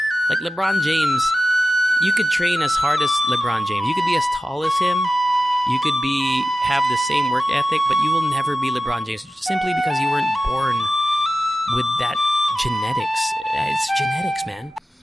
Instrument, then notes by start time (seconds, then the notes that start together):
tin whistle
Already playing: A6
0.11 F#6
0.35 G6
0.61 E6 F#6
0.93 E6
1.34 F#6
2.51 F#6
2.56 E6
2.91 E6
2.98 D6
3.34 D6
3.41 C#6
3.80 B5
4.64 C#6
5.04 B5
5.83 D6
6.20 B5
7.40 C#6
9.46 F#5
9.90 A5
10.35 C#6
10.80 D6
11.26 E6
11.68 D6
12.14 D6
12.48 C#6
12.56 B5
13.00 A5
13.43 A5
13.88 G5